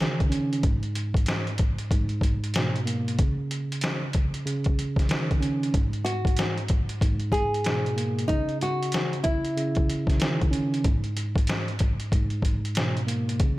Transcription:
Already playing: tine electric piano C#3 D#3
0.00 snare
0.20 kick, closed hi-hat
0.30 tine electric piano C#4, closed hi-hat
0.53 closed hi-hat
0.63 tine electric piano G#2, kick, closed hi-hat
0.83 closed hi-hat
0.95 closed hi-hat
1.14 kick, closed hi-hat
1.26 snare, closed hi-hat
1.47 closed hi-hat
1.58 kick, closed hi-hat
1.78 closed hi-hat
1.91 tine electric piano G#2, kick, closed hi-hat
2.09 closed hi-hat
2.21 kick, closed hi-hat
2.44 closed hi-hat
2.54 tine electric piano B2, snare, closed hi-hat
2.76 closed hi-hat
2.86 tine electric piano A#3, closed hi-hat
3.08 closed hi-hat
3.19 tine electric piano C#3, kick, closed hi-hat
3.51 closed hi-hat
3.72 closed hi-hat
3.81 snare, closed hi-hat
4.13 kick, closed hi-hat
4.34 closed hi-hat
4.46 tine electric piano C#3, closed hi-hat
4.64 kick, closed hi-hat
4.79 closed hi-hat
4.96 kick, snare, closed hi-hat
5.09 tine electric piano D#3, snare, closed hi-hat
5.31 kick, closed hi-hat
5.41 tine electric piano C#4, closed hi-hat
5.63 closed hi-hat
5.74 tine electric piano G#2, kick, closed hi-hat
5.93 closed hi-hat
6.05 nylon-string guitar F#4, closed hi-hat
6.25 kick, closed hi-hat
6.37 snare, closed hi-hat
6.58 closed hi-hat
6.68 kick, closed hi-hat
6.89 closed hi-hat
7.01 tine electric piano G#2, kick, closed hi-hat
7.20 closed hi-hat
7.32 nylon-string guitar G#4, kick, closed hi-hat
7.54 closed hi-hat
7.64 tine electric piano B2, snare, closed hi-hat
7.86 closed hi-hat
7.96 tine electric piano A#3, closed hi-hat
8.19 closed hi-hat
8.28 tine electric piano C#3, nylon-string guitar D#4, kick, closed hi-hat
8.49 closed hi-hat
8.61 nylon-string guitar F#4, closed hi-hat
8.83 closed hi-hat
8.92 snare, closed hi-hat
9.13 closed hi-hat
9.24 nylon-string guitar E4, kick, closed hi-hat
9.45 closed hi-hat
9.56 tine electric piano C#3, closed hi-hat
9.75 kick, closed hi-hat
9.90 closed hi-hat
10.07 kick, snare, closed hi-hat
10.19 tine electric piano D#3, snare, closed hi-hat
10.41 kick, closed hi-hat
10.51 tine electric piano C#4, closed hi-hat
10.74 closed hi-hat
10.84 tine electric piano G#2, kick, closed hi-hat
11.04 closed hi-hat
11.17 closed hi-hat
11.36 kick, closed hi-hat
11.47 snare, closed hi-hat
11.68 closed hi-hat
11.79 kick, closed hi-hat
12.00 closed hi-hat
12.12 tine electric piano G#2, kick, closed hi-hat
12.30 closed hi-hat
12.42 kick, closed hi-hat
12.65 closed hi-hat
12.75 tine electric piano B2, snare, closed hi-hat
12.97 closed hi-hat
13.07 tine electric piano A#3, closed hi-hat
13.29 closed hi-hat
13.40 tine electric piano C#3, kick, closed hi-hat

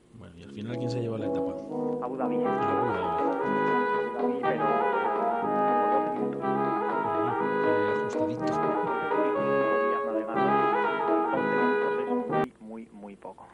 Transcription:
0.44 tuba C#2
0.69 euphonium E3, french horn C#4
1.19 euphonium E3, french horn C#4
1.44 tuba G#1
1.68 euphonium D#3, french horn B3
2.19 euphonium D#3, french horn B3
2.43 tuba C#2, trumpet E4, cornet G4, davul low
2.56 trumpet E4, cornet G#4, davul high
2.67 euphonium E3, french horn C#4, davul high
2.79 trumpet G#4
2.83 cornet B4, davul high
2.90 trumpet E4, cornet A#4
2.94 tuba A#1, davul high
3.03 trumpet E4, cornet G#4
3.19 euphonium E3, french horn C#4, davul high
3.27 trumpet G4, cornet A#4
3.32 davul high
3.39 trumpet G#4, cornet B4, davul low
3.44 tuba G#1
3.58 davul high
3.68 euphonium G#3, french horn B3, davul high
3.82 davul high
3.93 tuba D2, davul high
4.19 euphonium G#3, french horn B3, davul high
4.33 davul high
4.42 tuba D#2, trumpet D#4, cornet G4, davul low
4.57 trumpet E4, cornet G#4, davul high
4.67 euphonium G3, french horn A#3, davul high
4.81 trumpet G#4, cornet B4, davul high
4.92 tuba A#1, trumpet G4, cornet A#4, davul high
5.05 trumpet E4, cornet G#4
5.16 euphonium G3, french horn A#3, davul high
5.30 trumpet G4, cornet A#4, davul high
5.42 tuba G#1, trumpet D#4, cornet G#4, davul low
5.56 davul high
5.67 euphonium G#3, french horn B3, davul high
5.81 davul high
5.92 tuba B1, davul high
6.16 tuba C#2, euphonium G#3, french horn B3, davul high
6.39 tuba C#2, trumpet E4, cornet G4, davul low
6.54 trumpet E4, cornet G#4, davul high
6.65 euphonium G#3, french horn E4, davul high
6.77 trumpet G#4, davul high
6.82 cornet B4
6.89 tuba G#1, trumpet E4, cornet A#4, davul high
7.03 trumpet E4, cornet G#4
7.15 euphonium G#3, french horn E4, davul high
7.27 trumpet G4, cornet A#4, davul high
7.38 tuba G#1, trumpet G#4, cornet B4, davul low
7.52 davul high
7.64 euphonium B3, french horn D#4, davul high
7.78 davul high
7.88 tuba D2, davul high
8.13 euphonium B3, french horn D#4, davul high
8.27 davul high
8.37 tuba D#2, trumpet D#4, cornet G4, davul low
8.51 trumpet E4, cornet G#4, davul high
8.62 euphonium G3, french horn D#4, davul high
8.75 trumpet G#4, cornet B4, davul high
8.86 tuba A#1, trumpet G4, cornet A#4, davul high
9.11 euphonium G3, french horn D#4, trumpet G#4, cornet B4, davul high
9.24 davul high
9.35 tuba C#2, trumpet G#4, cornet C#5, davul low
9.50 davul high
9.60 euphonium G#3, french horn E4, davul high
9.74 davul high
10.10 euphonium G#3, french horn E4
10.34 tuba C#2, trumpet E4, cornet G4, davul low
10.48 trumpet E4, cornet G#4, davul high
10.59 euphonium G#3, french horn E4, davul high
10.73 trumpet G#4, cornet B4, davul high
10.84 tuba G#1, trumpet E4, cornet A#4, davul high
11.00 trumpet E4, cornet G#4
11.06 euphonium G#3, french horn E4, davul high
11.23 trumpet G4, cornet A#4, davul high
11.33 tuba G#1, cornet B4, davul low
11.38 trumpet G#4
11.48 davul high
11.57 euphonium G#3, french horn B3, davul high
11.71 davul high
11.82 tuba D#2, davul high
12.07 euphonium G#3, french horn B3
12.20 davul high
12.29 tuba D#2, trumpet D#4, cornet G4, davul low

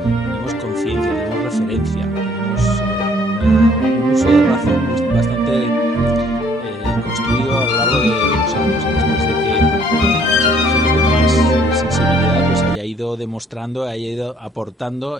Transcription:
0.04 double bass section A#1, cello section A#3, viola section A#4
0.26 cello section C4
0.47 cello section D4, viola section G4, violin section A#4 D5 F5
0.69 cello section D4
0.88 double bass section D2, cello section F4, viola section A4
1.10 cello section D#4
1.31 cello section D4, viola section F4, violin section A4 D5 F5
1.52 cello section A3
1.73 double bass section D#2, cello section G3, viola section G4
2.15 violin section G4 A#4 D#5, viola section A#4
2.57 double bass section A#1, viola section D#5
2.99 violin section G4 A#4 D#5
3.40 double bass section D#2, cello section A3, viola section C5
3.62 cello section A#3
3.82 cello section C4, violin section G4 C5 D#5, viola section G4
4.02 cello section C4
4.24 double bass section F2, cello section D4, violin section F4 A#4 D5, viola section A#4
4.45 cello section A#3
4.66 double bass section F2, cello section A3, violin section F4 C5 D#5, viola section C5
4.89 cello section C4
5.09 double bass section A#1, cello section A#3, viola section D5
5.54 violin section D4 D5
5.76 violin section D#4
5.96 double bass section F1, violin section F4
6.19 violin section F4
6.41 violin section A4 D5
6.64 violin section G4
6.85 double bass section A#1, cello section A#2, viola section D4 A#4, violin section A#5
6.96 cello section A#2, viola section A#3
7.06 double bass section A#1, cello section A#2, viola section F3, violin section C6
7.17 cello section A#2, viola section A#3
7.28 double bass section A#1, cello section A#2, viola section D4, violin section D6
7.39 cello section A#2, viola section A#3
7.49 double bass section A#1, cello section A#2, viola section F3, violin section D6
7.60 cello section A#2, viola section D4
7.71 viola section A4, violin section D5 F6
7.81 cello section D2, viola section F3
7.92 double bass section D2, cello section D2, viola section D4, violin section D#6
8.02 cello section D2, viola section A3
8.13 violin section D6
8.23 cello section D2, viola section D4
8.34 double bass section D2, cello section D2, viola section A3, violin section A5
8.45 cello section D2, viola section F3
8.54 double bass section D#2, cello section D#2, viola section A#3 G4, violin section C5 G5
8.66 cello section D#2, viola section G3
8.76 double bass section D#2, cello section D#2, viola section D#3
8.86 cello section D#2, viola section G3
8.96 double bass section D#2, cello section D#2, viola section A#3, violin section A#4
9.07 cello section D#2, viola section G3
9.18 double bass section D#2, cello section D#2, viola section D#3
9.29 cello section D#2, viola section A#3
9.38 violin section G5
9.50 cello section D#2, viola section D#3
9.60 cello section D#2, double bass section D#2, viola section A#3
9.71 cello section D#2, viola section G3
9.80 violin section F5 C6
9.92 cello section D#2, viola section A#3
10.02 double bass section D#2, cello section D#2, viola section G3, violin section D#6
10.12 cello section D#2, viola section D#3
10.22 double bass section D#2, cello section D#2, viola section C4 G4, violin section D#5 G6
10.44 violin section F6
10.55 violin section D#6
10.65 violin section G5 D6
10.86 violin section C6
10.98 violin section D6
11.08 viola section C4 G4, violin section D#5 C6
11.41 violin section A#5
11.50 viola section A4, violin section C5 A5
11.71 violin section G5
11.91 double bass section F1, cello section F2, viola section D4 A#4, violin section D5 G5
12.35 viola section D4 A#4, violin section F5

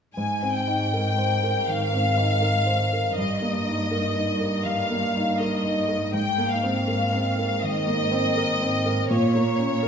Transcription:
0.15 cello section G#2, grand piano G#2, violin section G#5
0.43 grand piano C4
0.53 violin section G5
0.67 grand piano D#4
0.94 grand piano A#4
1.18 grand piano C5
1.43 grand piano A#4
1.67 grand piano D#3, violin section F5
1.93 grand piano C4
2.17 grand piano D#4
2.42 grand piano A#4
2.66 grand piano C5
2.93 grand piano A#4
3.16 cello section G2, grand piano G2, violin section D#5
3.42 grand piano A#3
3.67 grand piano D#4
3.91 grand piano A#4
4.16 grand piano D#4
4.41 grand piano A#4
4.65 grand piano G2, violin section F5
4.90 grand piano A#3
5.15 grand piano D#4
5.39 grand piano A#4, violin section D#5
5.65 grand piano D#4
5.89 grand piano A#4
6.13 grand piano G#2, cello section G#2, violin section G5
6.38 grand piano A#3
6.50 violin section F5
6.63 grand piano C4
6.88 grand piano A#4
7.13 grand piano C4
7.38 grand piano A#4
7.62 grand piano D#3, violin section D#5
7.87 grand piano A#3
8.12 grand piano C4
8.37 grand piano A#4
8.62 grand piano C4
8.86 grand piano A#4
9.10 cello section A#2, grand piano A#2, violin section C#5
9.35 grand piano A#3
9.59 grand piano C#4
9.83 grand piano A#4

